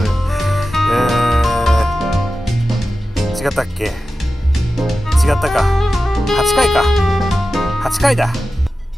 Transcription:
0.05 0.39 F1 medium
0.05 0.31 C4 medium
0.05 ride medium
0.29 0.63 D4 medium
0.39 0.73 G1 medium
0.39 hi-hat pedal medium
0.39 ride medium
0.62 ride soft
0.73 1.08 G#1 medium
0.73 1.06 D#4 medium
0.73 ride medium
0.97 1.08 F3 medium
0.97 1.08 A#3 medium
0.97 1.08 D#4 medium
0.97 1.08 G#4 medium
0.97 1.08 C5 medium
1.08 1.42 A#1 medium
1.08 1.42 D#4 medium
1.08 snare soft
1.08 hi-hat pedal medium
1.08 ride medium
1.32 kick medium
1.32 ride soft
1.43 1.77 C2 medium
1.43 1.65 F4 medium
1.43 ride medium
1.66 2.31 F4 medium
1.66 kick medium
1.66 ride medium
1.78 2.11 D#2 medium
1.78 hi-hat pedal soft
2.00 2.45 G3 medium
2.00 2.45 C4 medium
2.00 2.45 F4 medium
2.00 2.45 A#4 medium
2.00 2.45 D5 medium
2.00 ride soft
2.12 2.46 G2 medium
2.12 ride medium
2.47 2.81 A#2 medium
2.47 hi-hat pedal medium
2.47 ride medium
2.69 snare soft
2.69 ride soft
2.82 3.16 G#2 medium
2.82 ride medium
3.16 3.29 G2 medium
3.16 3.36 F3 medium
3.16 3.37 A#3 medium
3.16 3.37 D#4 medium
3.16 3.37 G#4 medium
3.16 3.37 C5 medium
3.16 hi-hat pedal medium
3.16 ride medium
3.39 3.50 D#2 medium
3.51 3.84 F2 medium
3.51 ride medium
3.85 4.19 D2 medium
3.85 hi-hat pedal medium
3.85 ride medium
4.08 ride soft
4.20 4.54 C2 medium
4.20 ride medium
4.43 kick medium
4.55 4.89 A#1 medium
4.55 hi-hat pedal medium
4.55 ride medium
4.77 4.88 F3 medium
4.77 4.88 A#3 medium
4.77 4.88 D#4 medium
4.77 4.89 G#4 medium
4.77 4.89 C5 medium
4.77 ride soft
4.89 5.23 G#1 medium
4.89 ride medium
5.05 5.15 D#4 medium
5.12 5.49 F4 medium
5.12 kick medium
5.12 ride medium
5.24 5.58 G1 medium
5.24 hi-hat pedal soft
5.46 5.82 G4 medium
5.46 ride soft
5.58 5.92 F1 medium
5.58 ride medium
5.81 5.89 G#4 medium
5.88 5.95 G4 medium
5.93 6.26 A#1 medium
5.93 6.07 F4 medium
5.93 hi-hat pedal medium
5.93 ride medium
6.05 6.16 G4 medium
6.15 6.27 D#3 medium
6.15 6.27 G#3 medium
6.15 6.27 D4 medium
6.15 6.27 G4 medium
6.15 6.27 A#4 medium
6.15 ride soft
6.27 6.61 C2 medium
6.27 7.00 G#4 loud
6.27 ride medium
6.62 6.95 D2 medium
6.62 hi-hat pedal medium
6.62 ride medium
6.84 kick medium
6.84 ride soft
6.96 7.30 F2 medium
6.96 7.20 G4 loud
6.96 ride medium
7.08 snare soft
7.20 7.30 G4 medium
7.20 snare soft
7.31 7.64 G2 medium
7.31 7.52 F4 medium
7.31 hi-hat pedal medium
7.31 ride medium
7.53 7.64 F3 medium
7.53 7.64 A#3 medium
7.53 7.65 D#4 medium
7.53 7.98 D#4 medium
7.53 7.65 G#4 medium
7.53 7.65 C5 medium
7.53 ride medium
7.65 7.99 G#2 medium
8.00 8.34 A#2 medium
8.00 hi-hat pedal medium
8.00 ride medium
8.22 ride soft
8.34 8.67 C3 medium
8.34 snare soft
8.34 ride medium
8.57 kick medium

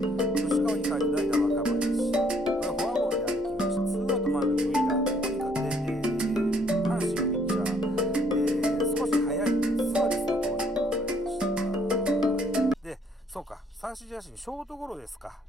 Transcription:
0.00 0.20 G3 medium
0.00 0.51 A4 medium
0.00 0.52 A4 medium
0.18 0.52 A#4 medium
0.18 0.68 E5 medium
0.18 maracas medium
0.35 0.68 D4 medium
0.35 maracas medium
0.51 0.84 D4 medium
0.51 1.00 A4 medium
0.51 1.00 C5 medium
0.68 1.17 A#4 medium
0.68 maracas medium
0.84 1.17 D4 medium
0.84 maracas medium
1.01 1.50 A4 medium
1.01 1.33 A#4 medium
1.17 1.66 G4 medium
1.17 1.65 A#4 medium
1.17 maracas soft
1.33 1.66 D4 medium
1.33 1.67 D4 medium
1.33 maracas medium
1.50 1.98 D5 medium
1.65 1.98 A#3 medium
1.65 1.98 A#4 medium
1.65 maracas medium
1.82 2.15 A#3 medium
1.82 maracas medium
1.99 2.45 C5 medium
2.13 2.46 D5 medium
2.13 2.64 G5 medium
2.13 maracas medium
2.30 2.63 F4 medium
2.30 maracas medium
2.46 2.79 F4 medium
2.46 2.93 C5 medium
2.46 2.95 E5 medium
2.62 3.10 D5 medium
2.62 maracas medium
2.79 3.11 F4 medium
2.79 3.27 G5 medium
2.79 maracas medium
2.95 3.44 C5 medium
2.95 3.28 D5 medium
3.11 3.60 A#4 medium
3.11 3.59 D5 medium
3.11 maracas soft
3.28 3.60 F4 medium
3.28 maracas medium
3.45 3.93 F5 medium
3.60 3.92 G3 medium
3.60 3.93 D5 medium
3.60 maracas soft
3.77 4.09 G3 medium
3.94 4.40 A4 medium
4.09 4.41 A#4 medium
4.09 maracas soft
4.26 4.58 D4 medium
4.41 4.58 D4 medium
4.41 4.90 A4 medium
4.41 4.74 C5 medium
4.58 4.90 A#4 medium
4.58 maracas medium
4.74 5.07 C4 medium
4.74 5.23 A5 medium
4.74 maracas medium
4.90 5.22 C4 medium
4.90 5.39 D5 medium
5.06 5.55 C5 medium
5.06 5.55 E5 medium
5.06 maracas medium
5.23 5.55 G4 medium
5.23 maracas medium
5.40 5.88 G5 medium
5.55 5.88 D3 medium
5.55 5.88 E5 medium
5.55 maracas medium
5.71 6.04 D3 medium
5.71 maracas medium
5.88 6.36 E4 medium
6.04 6.52 A#3 medium
6.04 6.36 F4 medium
6.04 maracas soft
6.20 6.53 A3 medium
6.20 maracas medium
6.36 6.52 A3 medium
6.36 6.86 E4 medium
6.36 6.69 G4 medium
6.53 6.85 F4 medium
6.53 maracas medium
6.68 7.02 F3 medium
6.68 7.18 D5 medium
6.68 maracas medium
6.85 7.18 F3 medium
6.85 7.34 G4 medium
7.00 7.50 F4 medium
7.00 7.49 A4 medium
7.00 maracas medium
7.16 7.50 C4 medium
7.16 maracas medium
7.34 7.83 C5 medium
7.49 7.82 G3 medium
7.49 7.81 A4 medium
7.49 maracas soft
7.66 7.99 G3 medium
7.66 maracas medium
7.83 8.29 A4 medium
7.83 8.32 A4 medium
7.98 8.31 A#4 medium
7.98 8.47 E5 medium
7.98 maracas medium
8.14 8.48 D4 medium
8.14 maracas medium
8.31 8.64 D4 medium
8.31 8.79 A4 medium
8.31 8.80 C5 medium
8.47 8.96 A#4 medium
8.47 maracas medium
8.63 8.96 D4 medium
8.63 9.13 E5 medium
8.63 maracas medium
8.80 9.29 A4 medium
8.80 9.13 A#4 medium
8.96 9.45 A#4 medium
8.96 maracas medium
9.13 9.45 D4 medium
9.13 9.46 D4 medium
9.13 maracas medium
9.30 9.79 D5 medium
9.46 9.78 A#3 medium
9.46 9.78 A#4 medium
9.46 maracas medium
9.63 9.95 A#3 medium
9.63 maracas medium
9.79 10.27 C5 medium
9.79 10.26 C5 medium
9.95 10.28 D5 medium
9.95 10.44 G5 medium
9.95 maracas medium
10.10 10.43 F4 medium
10.10 maracas medium
10.28 10.60 F4 medium
10.28 10.76 C5 medium
10.28 10.76 E5 medium
10.43 10.92 D5 medium
10.43 maracas medium
10.59 10.92 F4 medium
10.59 11.08 G5 medium
10.59 maracas medium
10.76 11.25 C5 medium
10.76 11.09 D5 medium
10.92 11.41 A#4 medium
10.92 11.40 D5 medium
10.92 maracas soft
11.08 11.41 F4 medium
11.08 maracas medium
11.26 11.74 F5 medium
11.40 11.74 G3 medium
11.40 11.74 D5 medium
11.40 maracas soft
11.57 11.90 G3 medium
11.57 maracas medium
11.74 12.22 A4 medium
11.74 12.23 A4 medium
11.90 12.23 A#4 medium
11.90 12.39 E5 medium
11.90 maracas medium
12.06 12.40 D4 medium
12.06 12.56 D5 medium
12.06 maracas medium
12.23 12.39 D4 medium
12.23 12.72 A4 medium
12.23 12.54 E5 medium
12.39 12.72 A#4 medium
12.39 maracas medium
12.54 12.74 C4 medium
12.54 12.74 E5 medium
12.54 maracas medium

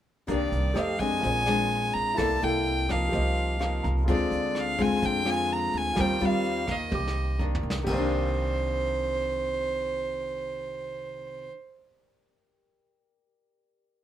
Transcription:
0.27 0.50 C2 medium
0.27 0.73 C3 medium
0.27 0.73 D#3 medium
0.27 0.74 A#3 soft
0.27 0.74 D4 medium
0.27 0.72 G4 soft
0.27 0.76 A#4 soft
0.27 0.77 D5 soft
0.27 kick medium
0.27 closed hi-hat medium
0.31 0.79 D5 medium
0.52 0.74 C2 medium
0.52 closed hi-hat soft
0.74 1.20 F2 medium
0.74 0.95 A3 medium
0.74 0.95 D#4 medium
0.74 1.22 G4 soft
0.74 0.95 G4 medium
0.74 1.23 A4 soft
0.74 1.23 C5 soft
0.74 1.24 D#5 soft
0.74 1.01 F5 medium
0.74 cross-stick soft
0.74 closed hi-hat soft
0.99 1.43 G#3 soft
0.99 1.43 C4 soft
0.99 1.44 D4 medium
0.99 1.95 G#5 medium
0.99 kick soft
0.99 closed hi-hat soft
1.20 1.91 A#1 medium
1.20 2.16 A#2 medium
1.20 2.15 F4 soft
1.20 2.16 G#4 soft
1.20 kick soft
1.20 closed hi-hat medium
1.24 2.17 C5 soft
1.24 2.18 D5 soft
1.47 2.16 G#3 soft
1.47 2.16 C4 medium
1.47 2.16 D4 medium
1.47 cross-stick medium
1.47 closed hi-hat soft
1.71 closed hi-hat soft
1.94 2.17 A#1 medium
1.94 2.19 A#5 medium
1.94 closed hi-hat soft
2.14 3.11 C3 medium
2.14 2.38 A#3 medium
2.14 3.09 E4 soft
2.14 2.38 E4 soft
2.14 3.10 A4 soft
2.14 2.45 A5 medium
2.14 kick medium
2.14 cross-stick soft
2.14 closed hi-hat soft
2.19 2.40 C2 medium
2.19 2.38 A4 medium
2.19 3.12 D5 medium
2.42 3.09 C2 medium
2.42 2.86 A#3 medium
2.42 2.86 E4 medium
2.42 2.86 A4 medium
2.42 2.93 G5 medium
2.42 closed hi-hat soft
2.65 closed hi-hat soft
2.89 3.57 F3 medium
2.89 3.57 A#3 soft
2.89 3.57 D#4 medium
2.89 3.85 F5 medium
2.89 kick soft
2.89 cross-stick medium
2.89 closed hi-hat soft
3.09 4.05 C3 soft
3.09 4.04 G4 soft
3.09 4.05 A#4 soft
3.09 4.06 C5 soft
3.09 closed hi-hat soft
3.13 3.80 C2 medium
3.13 4.07 D#5 soft
3.13 kick soft
3.37 closed hi-hat soft
3.59 4.03 F3 soft
3.59 4.04 A#3 soft
3.59 4.04 D#4 soft
3.59 3.82 F5 soft
3.59 cross-stick soft
3.59 closed hi-hat soft
3.83 4.06 C2 medium
3.83 4.06 A#5 soft
3.83 kick medium
3.83 closed hi-hat soft
4.04 5.00 D3 medium
4.04 4.75 G#3 soft
4.04 5.92 F4 soft
4.04 5.93 G#4 soft
4.04 5.94 C5 soft
4.04 kick medium
4.04 closed hi-hat soft
4.08 4.30 D2 medium
4.08 4.75 C4 medium
4.08 4.75 F4 medium
4.08 5.95 D5 soft
4.08 4.60 D5 medium
4.31 4.99 D2 medium
4.31 closed hi-hat soft
4.55 4.83 F5 medium
4.55 cross-stick medium
4.55 closed hi-hat soft
4.79 5.22 G#3 medium
4.79 5.23 C4 medium
4.79 5.23 F4 soft
4.79 5.07 G#5 medium
4.79 kick soft
4.79 closed hi-hat soft
5.02 5.70 F2 medium
5.02 5.95 D3 medium
5.02 5.32 G5 medium
5.02 kick medium
5.02 closed hi-hat medium
5.25 5.95 G#3 medium
5.25 5.95 C4 medium
5.25 5.95 F4 medium
5.25 cross-stick soft
5.25 closed hi-hat soft
5.30 5.54 G#5 medium
5.49 5.79 A#5 medium
5.49 closed hi-hat soft
5.73 5.96 D2 medium
5.73 closed hi-hat soft
5.78 6.02 G#5 medium
5.93 6.19 D#2 medium
5.93 6.66 D#3 medium
5.93 6.17 G3 medium
5.93 6.17 C4 soft
5.93 6.88 F4 soft
5.93 6.17 F4 medium
5.93 6.89 G4 soft
5.93 kick medium
5.93 cross-stick medium
5.93 closed hi-hat medium
5.98 6.91 A#4 soft
5.98 6.91 C5 soft
5.98 6.26 G5 medium
6.20 6.88 D#2 medium
6.20 6.65 G3 medium
6.20 6.65 C4 soft
6.20 6.65 F4 medium
6.20 closed hi-hat soft
6.25 6.73 F5 medium
6.44 closed hi-hat soft
6.67 7.35 D#3 soft
6.67 7.36 A#3 medium
6.67 kick soft
6.67 cross-stick medium
6.67 closed hi-hat soft
6.71 7.41 D#5 medium
6.91 7.59 C2 medium
6.91 7.81 C3 soft
6.91 7.83 G4 soft
6.91 7.86 A#4 soft
6.91 7.87 D6 soft
6.91 kick soft
6.91 high tom soft
7.08 snare soft
7.39 7.83 D#3 soft
7.39 7.84 A#3 soft
7.39 7.84 D4 medium
7.39 kick soft
7.55 floor tom medium
7.63 7.85 C2 medium
7.70 snare soft
7.83 11.47 C3 medium
7.83 11.44 G4 medium
7.83 crash medium
7.87 11.47 C2 medium
7.87 11.53 D#3 medium
7.87 11.49 A#4 medium
7.87 11.50 C5 medium
7.87 kick medium
7.92 11.57 A#3 medium
7.92 11.52 D5 medium
7.98 11.62 D4 medium

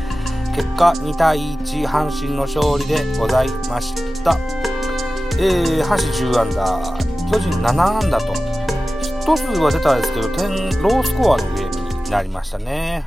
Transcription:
0.00 1.27 C4 loud
0.10 0.52 A1 medium
0.10 low woodblock medium
0.10 shaker soft
0.26 0.58 C4 medium
0.26 low woodblock medium
0.26 shaker medium
0.45 shaker soft
0.59 0.72 F1 medium
0.59 0.77 G4 loud
0.59 kick loud
0.59 cross-stick medium
0.59 shaker soft
0.79 shaker soft
0.93 1.25 C4 medium
0.93 shaker medium
1.13 shaker soft
1.26 1.59 C4 medium
1.60 1.77 C4 loud
1.79 1.93 D4 medium
1.94 2.12 G4 loud
2.13 2.21 C4 medium
2.46 2.61 G4 medium
2.62 3.22 C2 medium
2.62 2.79 C4 medium
2.62 kick loud
2.62 open hi-hat medium
2.62 crash medium
2.62 shaker soft
2.80 open hi-hat soft
2.80 low woodblock medium
2.80 shaker soft
2.95 3.28 C4 loud
2.95 3.59 A4 loud
2.95 low woodblock medium
2.95 shaker medium
3.14 open hi-hat soft
3.14 shaker soft
3.29 3.42 G1 medium
3.29 3.47 G4 loud
3.29 cross-stick loud
3.29 open hi-hat medium
3.29 shaker soft
3.48 open hi-hat soft
3.48 shaker soft
3.63 3.95 C4 loud
3.63 shaker medium
3.81 open hi-hat soft
3.81 shaker soft
3.96 4.29 C4 medium
3.96 4.12 A#4 loud
3.96 open hi-hat medium
3.96 shaker soft
4.15 open hi-hat soft
4.15 shaker soft
4.30 4.47 C4 loud
4.30 5.33 C5 loud
4.30 kick loud
4.30 shaker medium
4.48 4.62 D4 medium
4.48 open hi-hat soft
4.48 shaker soft
4.64 4.81 G4 loud
4.64 cross-stick loud
4.64 open hi-hat medium
4.64 shaker soft
4.82 4.91 C4 medium
4.82 open hi-hat soft
4.82 shaker soft
4.99 shaker medium
5.16 5.31 G4 medium
5.16 shaker soft
5.31 5.49 C4 medium
5.31 7.34 A#4 loud
5.31 kick loud
5.31 open hi-hat medium
5.31 shaker soft
5.50 5.91 C2 medium
5.50 open hi-hat soft
5.50 low woodblock medium
5.50 shaker soft
5.65 5.97 C4 loud
5.65 low woodblock medium
5.65 shaker medium
5.83 cross-stick soft
5.83 open hi-hat soft
5.83 shaker soft
5.99 6.12 G1 medium
5.99 6.16 G4 loud
5.99 cross-stick loud
5.99 open hi-hat medium
5.99 shaker soft
6.17 open hi-hat soft
6.17 shaker soft
6.32 6.64 C4 loud
6.32 shaker medium
6.51 kick medium
6.51 open hi-hat soft
6.51 shaker soft
6.65 6.98 C4 medium
6.65 open hi-hat medium
6.65 shaker soft
6.84 open hi-hat soft
6.84 shaker soft
7.00 7.18 D#2 loud
7.00 7.16 C4 loud
7.00 kick loud
7.00 shaker medium
7.18 7.60 F2 medium
7.18 7.32 D4 medium
7.18 open hi-hat soft
7.18 shaker soft
7.33 7.51 G4 loud
7.33 cross-stick loud
7.33 open hi-hat medium
7.33 shaker soft
7.51 7.61 C4 medium
7.51 open hi-hat soft
7.51 low woodblock medium
7.51 shaker soft
7.67 7.80 C2 loud
7.67 shaker medium
7.86 8.00 G4 medium
7.86 shaker soft
8.01 8.61 A#1 loud
8.01 8.18 C4 medium
8.01 8.65 D5 loud
8.01 kick loud
8.01 open hi-hat medium
8.01 shaker soft
8.19 open hi-hat soft
8.19 low woodblock medium
8.19 shaker soft
8.34 8.67 C4 loud
8.34 low woodblock medium
8.34 shaker medium
8.53 open hi-hat soft
8.53 shaker soft
8.68 8.81 F1 medium
8.68 8.86 G4 loud
8.68 9.37 D5 loud
8.68 cross-stick loud
8.68 open hi-hat medium
8.68 shaker soft
8.88 open hi-hat soft
8.88 shaker soft
9.02 9.34 C4 loud
9.02 shaker medium
9.21 open hi-hat soft
9.21 shaker soft
9.36 9.68 C4 medium
9.36 10.40 C5 loud
9.36 open hi-hat medium
9.36 shaker soft
9.55 open hi-hat soft
9.55 shaker soft
9.70 9.86 C4 loud
9.70 kick loud
9.70 shaker medium
9.88 10.02 D4 medium
9.88 open hi-hat soft
9.88 shaker soft
10.03 10.21 G4 loud
10.03 cross-stick loud
10.03 open hi-hat medium
10.03 shaker soft
10.22 10.31 C4 medium
10.22 open hi-hat soft
10.22 shaker soft
10.38 10.71 A#4 medium
10.38 shaker medium
10.56 10.70 G4 medium
10.56 shaker soft
10.71 10.88 C4 medium
10.71 11.41 A4 loud
10.71 kick loud
10.71 open hi-hat medium
10.71 shaker soft
10.89 11.31 A1 medium
10.89 open hi-hat soft
10.89 low woodblock medium
10.89 shaker soft
11.04 11.37 C4 loud
11.04 low woodblock medium
11.04 shaker medium
11.23 cross-stick soft
11.23 open hi-hat soft
11.23 shaker soft
11.38 11.51 F1 medium
11.38 12.20 F4 medium
11.38 11.56 G4 loud
11.38 cross-stick loud
11.38 open hi-hat medium
11.38 shaker soft
11.57 open hi-hat soft
11.57 shaker soft
11.72 12.04 C4 loud
11.72 shaker medium
11.90 kick medium
11.90 open hi-hat soft
11.90 shaker soft
12.05 12.20 C4 medium
12.05 open hi-hat medium
12.05 shaker soft

